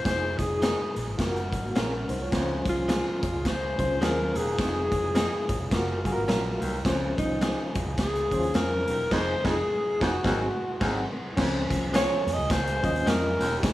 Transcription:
Already playing: F5
0.05 F1 D#4 F4 G#4 C5 D#6, kick, snare, closed hi-hat
0.38 F1 G#4, kick, closed hi-hat
0.62 G#3 C4 D#4 G#4, snare, closed hi-hat
0.96 A#1, closed hi-hat
1.08 G#1
1.18 F#1 F4 F#4 A#4 F#5 F6, kick, snare, closed hi-hat
1.36 closed hi-hat
1.52 G#1, kick, closed hi-hat
1.64 A#3 F#4
1.75 A#1 A#3 C4 C#4 F4 G#4 A#4, snare, closed hi-hat
1.92 C#4 A#4
2.09 C2 D#4 C5, closed hi-hat
2.21 F4 C#5
2.31 C#2 F2 F3 C#4 F4 G#4 C5 F5 G#5, kick, snare, closed hi-hat
2.66 C2 F4, kick, closed hi-hat, muted conga
2.88 G#3 C4 F4 G#4, snare, closed hi-hat, high conga
3.23 F2, kick, closed hi-hat
3.34 C#2
3.45 C5, kick, snare, closed hi-hat
3.78 C#2 C#4 F4 C5, kick, closed hi-hat, muted conga, low conga
4.01 D#2 G#3 C4 F4 G#4 A#4, snare, closed hi-hat, high conga
4.19 high conga
4.35 E1 D#2 G#4, closed hi-hat
4.58 F1 F2 D#4 F4 G#4 D#6, kick, snare, closed hi-hat
4.92 F1, kick, closed hi-hat, muted conga
5.15 F3 C4 D#4 G#4, snare, closed hi-hat, high conga
5.49 G#1, kick, closed hi-hat
5.60 F1
5.71 F#1 F4 F#4 A#4 F5 F6, kick, snare, closed hi-hat, low conga
6.05 F4 F#4 G#4, kick, closed hi-hat, muted conga
6.13 A#4
6.17 G#1
6.28 A#1 A#3 C#4 F4 A#4, snare, closed hi-hat, high conga
6.45 high conga
6.61 C2 D#2, closed hi-hat
6.85 C#2 F2 F3 C#4 F4 G#4 C5 F5 G#5, kick, snare, closed hi-hat
7.18 C2 D#4, kick, closed hi-hat, muted conga
7.41 G#3 C4 F4 G#4, snare, closed hi-hat, high conga
7.75 F2, kick, closed hi-hat
7.87 C#2
7.98 C#2 G#4, kick, snare, closed hi-hat
8.15 closed hi-hat
8.31 D#2 C#4 E4 C5, kick, closed hi-hat, muted conga, low conga
8.39 F4, closed hi-hat
8.54 F2 G#3 C4 F4 G#4 A#4, snare, closed hi-hat, high conga
8.72 high conga
8.88 E1 D#2, closed hi-hat
9.11 F1 F2 F3 C4 D#4 F4 G#4 C5 D#6, kick, snare, crash
9.44 F1 F2 F3 C4 D#4 F4 G#4, kick, snare
10.00 F1 F2 F3 C4 D#4 F4 F#4 G#4, kick, snare
10.24 G#1 D#2 G#2 F#3 C4 D#4 F#4 G#4 F#5 C6, kick, snare
10.81 G#1 D#2 F#3 C4 D#4 F#4 G#4, kick, snare, crash
10.87 C4
11.37 C#2 F2 F3 C#4 F4 G#4 C5 F5 G#5, kick, snare, crash
11.70 C2, kick, closed hi-hat, muted conga
11.94 G#3 C4 F4 G#4 C#5, snare, closed hi-hat, high conga
12.27 F2, closed hi-hat
12.34 D#5
12.38 C#2
12.50 C#2 C5, kick, snare, closed hi-hat, muted conga
12.67 closed hi-hat
12.83 D#2 C#4 F4 D#5, kick, closed hi-hat, muted conga, low conga
12.96 closed hi-hat
13.06 F2 G#3 C4 F4 G#4 A#4, snare, closed hi-hat, high conga
13.23 high conga
13.40 E1 D#2, snare, closed hi-hat
13.59 F2 D#4 G4
13.63 F1 F4 G#4 D#6, kick, snare, closed hi-hat

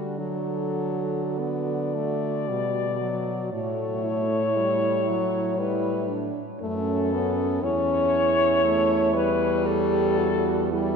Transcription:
Already playing: D3 G3 D4 F#4
0.19 F#3 F#4 A4
1.39 B3 D5
1.95 A3
2.48 B2 G3
3.00 F#3
3.52 A2 A3 F#4 C#5
4.04 E4
4.57 G3
5.08 F#3
5.59 G3 E4 B4
6.09 D4
6.61 F#2 A3 C#4 A4
7.13 B3
7.63 E2 C#4 E4 C#5
8.65 A3
9.15 G3 B4
9.66 G4 A4
10.18 F#4
10.72 G3 E4 G4

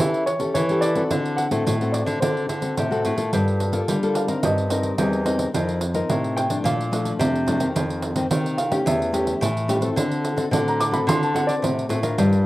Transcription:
0.00 E3 C#4 G4 A4 E5, pandeiro
0.14 pandeiro
0.26 C#5, pandeiro
0.39 C#4 G4 A4, pandeiro
0.54 E3 C#5, pandeiro
0.69 C#4 G4 A4, pandeiro
0.81 D5, pandeiro
0.95 C4 F#4 A4, pandeiro
1.11 D3, pandeiro
1.25 pandeiro
1.37 F#5, pandeiro
1.51 A2 C4 F#4 A4, pandeiro
1.66 A2, pandeiro
1.81 C4 F#4 A4, pandeiro
1.92 D5, pandeiro
2.06 D3, pandeiro
2.20 D3 C4 F#4 A4 C5, pandeiro
2.37 pandeiro
2.49 D3, pandeiro
2.61 C4 F#4 A4, pandeiro
2.76 A2 C3, pandeiro
2.91 C4 F#4 A4, pandeiro
3.05 A2, pandeiro
3.16 A#3 F4 A4, pandeiro
3.32 G2 G3, pandeiro
3.48 pandeiro
3.60 pandeiro
3.72 A#3 F4 A4, pandeiro
3.88 D3 G3, pandeiro
4.03 A#3 F4 A4, pandeiro
4.15 F5, pandeiro
4.28 C4 D#4 A#4, pandeiro
4.43 G2 G3 D#5, pandeiro
4.58 pandeiro
4.70 C4 D#4 A#4, pandeiro
4.83 pandeiro
4.98 E2 G3 C4 D#4 A#4, pandeiro
5.13 pandeiro
5.25 C4 D#4 A#4, pandeiro
5.39 pandeiro
5.54 F2 F3 C4 D#4 A#4, pandeiro
5.69 pandeiro
5.81 pandeiro
5.94 C4 D#4 A#4, pandeiro
6.09 A2 C3, pandeiro
6.24 pandeiro
6.37 G5, pandeiro
6.50 F3 A3 D4, pandeiro
6.64 A#2 F5, pandeiro
6.81 pandeiro
6.91 F3 A3 D4, pandeiro
7.05 pandeiro
7.19 F2 C3, pandeiro
7.35 pandeiro
7.47 F3 A3 D4, pandeiro
7.60 D#3 A#3 C4, pandeiro
7.75 F2, pandeiro
7.90 pandeiro
8.02 pandeiro
8.16 D#3 A#3 C4, pandeiro
8.30 C3 D#3 A#3 C4, pandeiro
8.46 pandeiro
8.58 F5, pandeiro
8.71 A3 C#4 G4, pandeiro
8.86 E2 E3 E5, pandeiro
9.02 pandeiro
9.12 A3 C#4 G4, pandeiro
9.27 pandeiro
9.41 A2 E3, pandeiro
9.57 pandeiro
9.68 A3 C#4 G4, pandeiro
9.81 C4 F#4 A4, pandeiro
9.96 D3, pandeiro
10.11 pandeiro
10.25 pandeiro
10.36 C4 F#4 A4, pandeiro
10.51 A2 D3 C4 F#4 A4 F#5, pandeiro
10.68 A#5, pandeiro
10.80 D6, pandeiro
10.91 C4 F#4 A4 B5, pandeiro
11.07 D3 C6, pandeiro
11.23 A5, pandeiro
11.34 C4 F#4 A4 F#5, pandeiro
11.47 D5, pandeiro
11.62 A2 C3 C5, pandeiro
11.79 pandeiro
11.89 A2 C4 F#4 A4, pandeiro
12.03 D4 F4 A#4, pandeiro
12.18 G2 G3, pandeiro
12.33 pandeiro

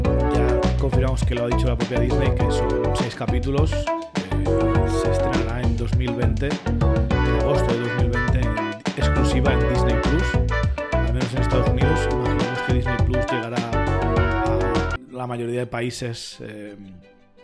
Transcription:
0.04 B1 B3 D4 F#4 A4 C#5, kick, closed hi-hat
0.20 closed hi-hat
0.34 B1, muted clean electric guitar stroke, closed hi-hat
0.48 D4, closed hi-hat
0.63 B1, snare, clap, closed hi-hat
0.79 closed hi-hat
0.92 A1 B3, kick, closed hi-hat
1.08 closed hi-hat
1.22 muted clean electric guitar stroke, kick, closed hi-hat
1.37 D4, closed hi-hat
1.52 B1 E4, closed hi-hat
1.67 closed hi-hat
1.81 snare, clap, closed hi-hat
1.96 A1 D4, closed hi-hat
2.10 A1 D4 F#4 A4 C#5, muted clean electric guitar stroke, open hi-hat
2.25 G#1 B3, kick, closed hi-hat
2.40 G1 B3 D4 F#4 A4 B4, kick, closed hi-hat
2.55 closed hi-hat
2.69 muted clean electric guitar stroke, closed hi-hat
2.84 F#1 D4, closed hi-hat
2.99 snare, clap, closed hi-hat
3.14 closed hi-hat
3.28 E1 B3, kick, closed hi-hat
3.43 closed hi-hat
3.58 F#1, muted clean electric guitar stroke, kick, closed hi-hat
3.72 D4, closed hi-hat
3.87 E4, closed hi-hat
4.02 closed hi-hat
4.16 snare, clap, closed hi-hat
4.31 G1 D4, closed hi-hat
4.45 F#1 E4 F#4 A#4 C#5, muted clean electric guitar stroke, open hi-hat
4.61 G1 A#3, closed hi-hat
4.75 F#1 A#3, kick, closed hi-hat
4.90 closed hi-hat
5.05 F#1, muted clean electric guitar stroke, closed hi-hat
5.20 C#4, closed hi-hat
5.34 E1, snare, clap, closed hi-hat
5.49 closed hi-hat
5.63 F#1 A#3, kick, open hi-hat
5.78 closed hi-hat
5.93 muted clean electric guitar stroke, kick, closed hi-hat
6.08 C#4, closed hi-hat
6.22 F#1 A3, kick, closed hi-hat
6.37 closed hi-hat
6.51 snare, clap, closed hi-hat
6.66 E1 A#3, closed hi-hat
6.80 C#2 E4 F#4 A#4 C#5, muted clean electric guitar stroke, kick, closed hi-hat
6.96 C2 A#3, kick, closed hi-hat
7.10 B1 B3 D4 F#4 A4 B4 C#5, kick, closed hi-hat
7.25 closed hi-hat
7.40 muted clean electric guitar stroke, closed hi-hat
7.54 A1 D4 F#4 A4, closed hi-hat
7.69 D4 F#4 B4, snare, clap, closed hi-hat
7.83 D4 F#4 B4, closed hi-hat
7.98 F#1 B3, kick, closed hi-hat
8.13 A4 B4 D5, closed hi-hat
8.28 A1, muted clean electric guitar stroke, kick, closed hi-hat
8.42 D4 A4 B4 D5, closed hi-hat
8.57 D4 E4 F#4 B4, closed hi-hat
8.72 closed hi-hat
8.86 snare, clap, closed hi-hat
9.01 D2 D4 F#4 A4, closed hi-hat
9.16 C#2 D4 F#4 A4 C#5, muted clean electric guitar stroke, open hi-hat
9.31 C2 B3, closed hi-hat
9.46 B1 B3 D4 F#4 A4 B4 C#5, kick, closed hi-hat
9.61 closed hi-hat
9.75 B1, muted clean electric guitar stroke, closed hi-hat
9.89 D4 F#4 A4, closed hi-hat
10.04 B1 D4 F#4 B4, snare, clap, closed hi-hat
10.19 D4 F#4 B4, closed hi-hat
10.34 A1 B3, kick, closed hi-hat
10.49 A4 B4 D5, closed hi-hat
10.63 muted clean electric guitar stroke, kick, closed hi-hat
10.78 D4 A4 B4 D5, closed hi-hat
10.92 B1 D4 E4 F#4 B4, closed hi-hat
11.07 closed hi-hat
11.21 snare, clap, closed hi-hat
11.37 A1 D4 F#4 A4, closed hi-hat
11.51 A1 D4 F#4 A4 C#5, muted clean electric guitar stroke, open hi-hat
11.66 G#1 B3, kick, closed hi-hat
11.81 G1 B3 D4 F#4 G4 A4 B4, kick, closed hi-hat
11.96 closed hi-hat
12.11 muted clean electric guitar stroke, closed hi-hat
12.25 F#1 D4 F#4 A4, closed hi-hat
12.40 B3 G4 B4, snare, clap, closed hi-hat
12.55 B3 G4 B4, closed hi-hat
12.69 E1 B3, kick, closed hi-hat
12.84 G4 B4 D5, closed hi-hat
12.99 F#1, muted clean electric guitar stroke, kick, closed hi-hat
13.13 D4 G4 B4 D5, closed hi-hat
13.28 B3 E4 G4 B4, closed hi-hat
13.43 closed hi-hat
13.57 snare, clap, closed hi-hat
13.72 G1 D4 F#4 A4, closed hi-hat
13.87 F#1 E4 F#4 A#4 C#5, muted clean electric guitar stroke, open hi-hat
14.02 G1 A#3, closed hi-hat
14.16 F#1 A#3 E4 F#4 A#4, kick, closed hi-hat
14.31 closed hi-hat
14.46 F#1, muted clean electric guitar stroke, closed hi-hat
14.60 C#4 D4 F#4 A4, closed hi-hat
14.75 E1 E4 F#4 A#4, snare, clap, closed hi-hat
14.90 E4 F#4 A#4, closed hi-hat

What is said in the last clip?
ya confirmamos que lo ha dicho la propia Disney, que son seis capítulos eh, y se estrenará en 2020, en agosto de 2020, en exclusiva en Disney Plus, al menos en Estados Unidos. Imaginamos que Disney Plus llegará a la mayoría de países eh,